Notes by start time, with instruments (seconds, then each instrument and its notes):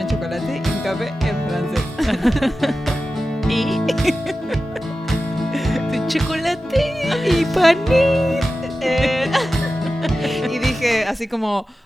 Already playing: steel-string acoustic guitar E4
0.00 steel-string acoustic guitar E3 G#3 B3
0.10 kick
0.37 steel-string acoustic guitar E3 G#3 B3 E4, tambourine
0.65 steel-string acoustic guitar E3 G#3 B3 E4, kick, clap, tambourine
0.93 steel-string acoustic guitar E3 G#3 B3 E4, tambourine
1.21 steel-string acoustic guitar D3 A3 D4 F#4, kick
1.49 tambourine
1.63 steel-string acoustic guitar A3 D4 F#4
1.77 kick, clap, tambourine
2.04 clap, tambourine
2.18 steel-string acoustic guitar A3 D4 F#4
2.32 kick
2.59 steel-string acoustic guitar D3 A3 D4 F#4, tambourine
2.87 steel-string acoustic guitar D3 A3 D4 F#4, kick, clap, tambourine
3.14 steel-string acoustic guitar D3 A3 D4 F#4, tambourine
3.43 steel-string acoustic guitar A2 E3 A3 C#4 E4, kick
3.71 tambourine
3.85 steel-string acoustic guitar A3 C#4 E4
3.99 kick, clap, tambourine
4.26 tambourine
4.41 steel-string acoustic guitar A3 C#4 E4
4.54 kick
4.81 steel-string acoustic guitar E3 A3 C#4 E4, tambourine
5.09 steel-string acoustic guitar E3 A3 C#4 E4, kick, clap, tambourine
5.36 steel-string acoustic guitar E3 A3 C#4 E4, tambourine
5.64 steel-string acoustic guitar A2 E3 A3 C#4 E4, kick
5.93 tambourine
6.07 steel-string acoustic guitar A3 C#4 E4
6.20 kick, clap, tambourine
6.48 tambourine
6.62 steel-string acoustic guitar A3 C#4 E4
6.76 kick
7.03 steel-string acoustic guitar E3 A3 C#4 E4, tambourine
7.30 steel-string acoustic guitar E3 A3 C#4 E4, kick, clap, tambourine
7.58 steel-string acoustic guitar E3 A3 C#4 E4, tambourine
7.86 steel-string acoustic guitar E2 B2 E3 G#3 B3 E4, kick
8.15 tambourine
8.29 steel-string acoustic guitar E3 G#3 B3 E4
8.42 kick, clap, tambourine
8.70 tambourine
8.84 steel-string acoustic guitar E3 G#3 B3 E4
8.98 kick
9.25 steel-string acoustic guitar E3 G#3 B3 E4, tambourine
9.52 steel-string acoustic guitar E3 G#3 B3 E4, kick, clap, tambourine
9.80 steel-string acoustic guitar E3 G#3 B3 E4, tambourine
10.08 steel-string acoustic guitar D3 A3 D4 F#4, kick
10.37 tambourine
10.51 steel-string acoustic guitar A3 D4 F#4
10.64 kick, clap, tambourine
10.91 clap, tambourine